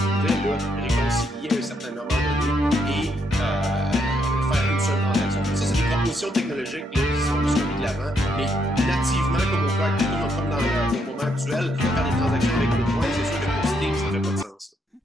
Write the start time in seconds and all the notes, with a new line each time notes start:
Already playing: G2 G3 A#3 D4 A#4 D5
0.15 shaker
0.28 G1 G2, snare, closed hi-hat, shaker
0.59 closed hi-hat, shaker
0.89 A#1 A#2, kick, closed hi-hat, shaker
1.19 closed hi-hat, shaker
1.50 snare, closed hi-hat, shaker
1.80 closed hi-hat, shaker
1.96 shaker
2.10 D2 D3, kick, closed hi-hat, shaker
2.41 closed hi-hat, shaker
2.71 G1 G2, snare, closed hi-hat, shaker
2.88 shaker
3.02 G1 G2, closed hi-hat, shaker
3.18 shaker
3.32 G1 G2 E5, kick, closed hi-hat, shaker
3.63 closed hi-hat, shaker
3.77 shaker
3.92 C2 C3, snare, closed hi-hat, shaker
4.08 snare, shaker
4.23 closed hi-hat, shaker
4.53 G2 G3, kick, closed hi-hat, shaker
4.84 closed hi-hat, shaker
4.99 shaker
5.14 G1 G2, snare, closed hi-hat, shaker
5.44 snare, closed hi-hat, shaker
5.61 snare
5.74 A#1 A#2, kick, closed hi-hat, shaker
6.05 closed hi-hat, shaker
6.20 shaker
6.35 snare, closed hi-hat, shaker
6.51 shaker
6.66 closed hi-hat, shaker
6.95 D2 D3, kick, closed hi-hat, shaker
7.26 closed hi-hat, shaker
7.43 snare, shaker
7.55 G1 G2, snare, closed hi-hat, shaker
7.86 G1 G2, closed hi-hat, shaker
8.17 G1 G2, kick, closed hi-hat, shaker
8.47 closed hi-hat, shaker
8.63 shaker
8.77 C2 C3, snare, closed hi-hat, shaker
8.94 shaker
9.08 closed hi-hat, shaker
9.38 G2 G3, kick, closed hi-hat, shaker
9.68 closed hi-hat, shaker
9.98 G1 G2, snare, closed hi-hat, shaker
10.29 closed hi-hat, shaker
10.58 A#1 A#2, snare, shaker
10.74 shaker
10.89 snare, shaker
11.05 shaker
11.19 mid tom, shaker
11.35 shaker
11.50 mid tom, shaker
11.65 shaker
11.80 F1 F2, snare, shaker
11.96 kick
12.11 mid tom, shaker
12.26 mid tom, shaker
12.41 A#1 A#2, snare, shaker
12.56 floor tom, shaker
12.71 floor tom, shaker
12.87 snare, shaker
13.01 G1 G2 D3 D4, kick, crash, shaker
13.05 G3 A#3 D4
13.17 kick
13.32 closed hi-hat, shaker
13.48 G3 A#3 D4 A4, kick
13.62 D2 G2 D3 G3 A#3 D4 G4, snare, closed hi-hat, shaker
13.94 D3 G3 A#3 D4, closed hi-hat, shaker
14.07 G2, muted overdriven electric guitar stroke, shaker
14.24 F4, closed hi-hat, shaker
14.30 G4
14.38 F4